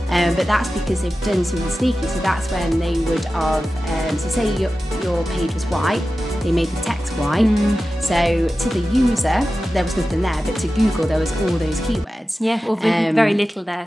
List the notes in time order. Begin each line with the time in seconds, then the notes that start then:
Already playing: D3 F#3 B3 F#4 C#5
0.06 B3 C#4 D4 F#4 B4, closed hi-hat, shaker
0.18 B1 B3 C#4 D4 F#4 C#5, open hi-hat, ride
0.30 closed hi-hat, shaker
0.41 kick, snare, closed hi-hat, ride, shaker
0.53 B3 C#4 D4 F#4 C#5, closed hi-hat, shaker
0.64 B1 B3 C#4 D4 F#4 C#5, open hi-hat, ride
0.76 E1, closed hi-hat, shaker
0.87 B2 E3 G3 B3 E4 G4 B4, kick, closed hi-hat, ride, shaker
0.99 closed hi-hat, shaker
1.10 E1, open hi-hat, ride
1.22 G3 B3 E4 G4 B4, open hi-hat, shaker
1.33 kick, snare, closed hi-hat, ride, shaker
1.45 G3 B3 E4 G4 B4, closed hi-hat, shaker
1.56 E1 G3 B3 E4 G4 B4, open hi-hat, ride
1.68 closed hi-hat, shaker
1.80 G3 B3 E4 G4 B4, kick, closed hi-hat, ride, shaker
1.91 G3 B3 E4 G4 B4, closed hi-hat, shaker
2.03 E1 G3 B3 E4 G4 C#5, open hi-hat, ride
2.14 closed hi-hat, shaker
2.26 kick, snare, closed hi-hat, ride, shaker
2.37 G3 B3 E4 G4 C#5, closed hi-hat, shaker
2.49 E1 G3 B3 E4 G4 C#5, open hi-hat, ride
2.60 F#1, closed hi-hat, shaker
2.72 C#3 F#3 A3 C#4 E4 F#4 A4, kick, closed hi-hat, ride, shaker
2.83 closed hi-hat, shaker
2.95 F#1, open hi-hat, ride
3.06 A3 C#4 E4 F#4 A4, closed hi-hat, shaker
3.18 kick, snare, closed hi-hat, ride, shaker
3.29 A3 C#4 E4 F#4 A4, closed hi-hat, shaker
3.41 F#1 A3 C#4 E4 F#4 A4, open hi-hat, ride
3.52 closed hi-hat, shaker
3.64 A3 C#4 E4 F#4 A4, kick, closed hi-hat, ride, shaker
3.76 A3 C#4 E4 F#4 A4, closed hi-hat, shaker
3.87 F#1 A3 C#4 E4 F#4 B4, open hi-hat, ride
3.99 closed hi-hat, shaker
4.10 kick, snare, closed hi-hat, ride, shaker
4.22 A3 C#4 E4 F#4 B4, closed hi-hat, shaker
4.33 F#1 A3 C#4 E4 F#4 B4, open hi-hat, ride
4.45 F#1, closed hi-hat, shaker
4.56 D3 A3 D4 E4 F#4 A4, kick, closed hi-hat, ride, shaker
4.68 closed hi-hat, shaker
4.80 F#1, open hi-hat, ride
4.91 A3 D4 E4 F#4 A4, open hi-hat, shaker
5.03 kick, snare, closed hi-hat, ride, shaker
5.14 A3 D4 E4 F#4 A4, closed hi-hat, shaker
5.26 F#1 A3 D4 E4 F#4 A4, open hi-hat, ride
5.37 closed hi-hat, shaker
5.49 A3 D4 E4 F#4 A4, kick, closed hi-hat, ride, swell, shaker
5.60 A3 D4 E4 F#4 A4, snare, closed hi-hat, shaker
5.72 F#2 A3 D4 E4 F#4 B4, open hi-hat, ride
5.83 A3 D4 E4 F#4 A4, closed hi-hat, shaker
5.95 A3 D4 E4 F#4 A4, kick, snare, closed hi-hat, ride, shaker
6.07 closed hi-hat, shaker
6.18 F#1 A3 D4 E4 F#4 A4, open hi-hat, ride
6.30 B1, closed hi-hat, shaker
6.41 B3 C#4 D4 F#4 B4 C#5, kick, closed hi-hat, crash, ride, shaker
6.53 closed hi-hat, shaker
6.64 B1, open hi-hat, ride
6.76 B3 C#4 D4 F#4 B4, closed hi-hat, shaker
6.87 kick, snare, closed hi-hat, ride, shaker
6.99 B3 C#4 D4 F#4 B4, closed hi-hat, shaker
7.10 B1 B3 C#4 D4 F#4 B4, open hi-hat, ride
7.22 closed hi-hat, shaker
7.33 B3 C#4 D4 F#4 B4, kick, closed hi-hat, ride, shaker
7.45 B3 C#4 D4 F#4 B4, closed hi-hat, shaker
7.56 B1 B3 C#4 D4 F#4 C#5, open hi-hat, ride
7.68 closed hi-hat, shaker
7.80 kick, snare, closed hi-hat, ride, shaker
7.91 B3 C#4 D4 F#4 C#5, closed hi-hat, shaker
8.03 B1 B3 C#4 D4 F#4 C#5, open hi-hat, ride
8.14 E1, closed hi-hat, shaker
8.25 B2 E3 G3 B3 E4 G4 B4, kick, closed hi-hat, ride, shaker
8.37 closed hi-hat, shaker
8.49 E1, open hi-hat, ride
8.60 G3 B3 E4 G4 B4, open hi-hat, shaker
8.72 kick, snare, ride, shaker
8.83 G3 B3 E4 G4 B4, closed hi-hat, shaker
8.95 E1 G3 B3 E4 G4 B4, open hi-hat, ride
9.07 closed hi-hat, shaker
9.18 G3 B3 E4 G4 B4, kick, closed hi-hat, ride, shaker
9.29 G3 B3 E4 G4 B4, closed hi-hat, shaker
9.41 E1 G3 B3 E4 G4 C#5, open hi-hat, ride
9.53 closed hi-hat, shaker
9.64 kick, snare, closed hi-hat, ride, shaker
9.76 G3 B3 E4 G4 C#5, closed hi-hat, shaker
9.87 E1 G3 B3 E4 G4 C#5, open hi-hat, ride
9.99 F#1, closed hi-hat, shaker
10.10 C#3 F#3 A3 C#4 E4 F#4 A4, kick, closed hi-hat, ride, shaker
10.22 closed hi-hat, shaker
10.33 F#1, open hi-hat, ride
10.45 A3 C#4 E4 F#4 A4, closed hi-hat, shaker
10.56 kick, snare, closed hi-hat, ride, shaker
10.68 A3 C#4 E4 F#4 A4, closed hi-hat, shaker
10.79 F#1 A3 C#4 E4 F#4 A4, open hi-hat, ride
10.91 closed hi-hat, shaker
11.02 A3 C#4 E4 F#4 A4, kick, closed hi-hat, ride, shaker
11.14 A3 C#4 E4 F#4 A4, closed hi-hat, shaker
11.26 F#1 A3 C#4 E4 F#4 B4, open hi-hat, ride
11.37 closed hi-hat, shaker
11.49 kick, snare, closed hi-hat, ride, shaker
11.60 A3 C#4 E4 F#4 B4, closed hi-hat, shaker
11.72 F#1 A3 C#4 E4 F#4 B4, open hi-hat, ride
11.83 F#1, closed hi-hat, shaker
11.95 D3 A3 D4 E4 F#4 A4, kick, closed hi-hat, ride, shaker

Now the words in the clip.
Um but that's because they've done something sneaky. So that's when they would have um so say your your page was white they made the text white Mm. so to the user there was nothing there but to google there was all those keywords Yeah, or v- very little there.